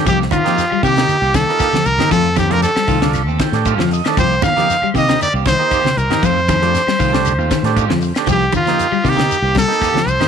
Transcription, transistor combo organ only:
0.44 A#3 D#4 G4
0.97 A#3 D#4 G4
1.49 A#3 D#4 F4
1.99 A#3 D#4 G4
2.50 A3 D4 G4
3.01 A3 D4 F4
3.40 G5
3.54 A3 D4 G4
3.67 F5
3.93 D#5
4.07 A3 D4 A4
4.56 A#3 D#4 G4
5.08 A#3 D#4 G4
5.59 A#3 D#4 G4
6.10 A#3 D#4 G4
6.62 A3 D4 G4
7.13 A3 D4 G4
7.65 A3 D4 G4
8.18 A3 D4 G4
8.68 A#3 D#4 G4
9.16 A#3 D#4 G4
9.68 A#3 D#4 G4
10.20 A#3 D#4 G4

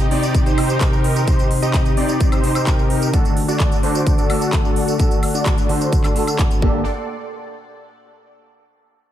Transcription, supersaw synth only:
0.11 D#4 G4 D5
0.46 D#4 G4 C5
0.81 D#4 G4 A#4
1.28 D#4 G4 C5
1.62 D#4 G4 D#5
1.97 D#4 G4 D5
2.32 D#4 G4 C5
2.67 D#4 G4 A#4
3.13 D4 F#4 A4
3.48 D4 F#4 D5
3.83 D4 F#4 C5
4.18 D4 F#4 A4
4.53 D4 A4
4.99 D4 F#4 A4
5.34 D4 F#4 D5
5.69 D4 F#4 C5
6.04 D4 F#4 A4
6.27 D4 F#4 A4
6.62 A#3 D4 G4 A4 D5

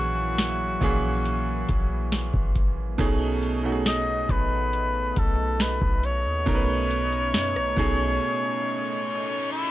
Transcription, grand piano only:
Already playing: A#2 E3 C#4 G#4
0.81 A#2 E3 C#4 G#4
2.98 B2 A3 C#4 D#4 G#4
3.63 B2 A3 C#4 D#4 F#4
3.72 G#4
6.46 B2 A3 C#4 D#4 A#4
6.55 B4
7.76 B2 A3 C#4 D#4 G#4

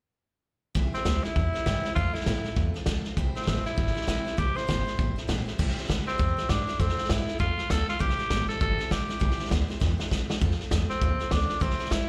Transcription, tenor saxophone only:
0.94 C4
1.24 E4
1.95 F4
2.14 E4
3.36 C4
3.66 E4
4.38 G4
4.57 C5
6.07 C4
6.49 D4
6.80 C4
7.11 E4
7.40 F4
7.70 A4
7.89 F4
8.00 G4
8.49 A4
8.61 A4
8.92 G4
10.90 C4
11.32 D4
11.61 C4
11.93 E4

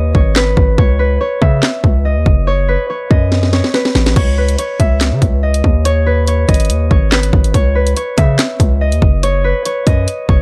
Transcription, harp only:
Already playing: B4 C#5 D#5
0.15 C#5
0.36 B4
0.78 C#5
0.99 B4
1.21 C#5
1.42 E5
2.05 D#5
2.47 C#5
2.68 B4
2.90 C#5
3.11 D#5
3.53 C#5
3.74 B4
4.16 C#5
4.38 B4
4.59 C#5
4.80 E5
5.43 D#5
5.85 C#5
6.06 B4
6.28 C#5
6.48 D#5
6.91 C#5
7.12 B4
7.54 C#5
7.75 B4
7.97 C#5
8.18 E5
8.81 D#5
9.23 C#5
9.44 B4
9.66 C#5
9.87 D#5
10.29 C#5

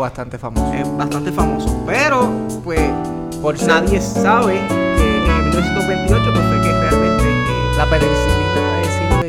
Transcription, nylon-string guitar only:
0.56 D3 A3 C#4 F#4
1.39 A3 D#4 G4
1.66 B2
2.20 A3 D#4 G4
2.76 E3 B3 D4 G4
3.60 G3 A#3 C#4
3.87 A2
4.15 G3 A#3 C#4
4.69 F#3 C#4 E4
4.98 D3
5.53 F#3 C#4 E4
6.08 A2
6.35 F#3 C#4 E4
6.91 D4 A4 C#5
7.18 B3
8.01 D4 A4 C#5
8.28 F#3
8.55 D4 A4 C#5
9.10 C#4 G4 B4

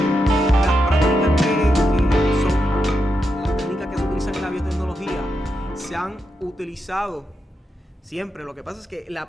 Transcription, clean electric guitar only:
0.30 D#4 A4
0.54 D4 G4
0.68 C4 F4
0.92 A3 D#4
7.18 G3 C4
7.32 A3 D#4
7.56 C4 F4
7.69 D4 G4
7.91 C4 F4

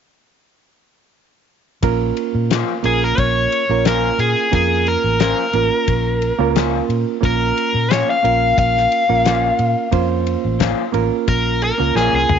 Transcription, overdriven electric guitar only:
2.85 G#4
3.04 A#4
3.19 C#5
3.87 A#4
4.20 G#4
4.55 G#4
4.88 A#4
5.21 A#4
7.25 A#4
7.92 C#5
8.10 F5
8.59 F5
11.29 A#4
11.64 A#4
11.96 G#4
12.16 G#4

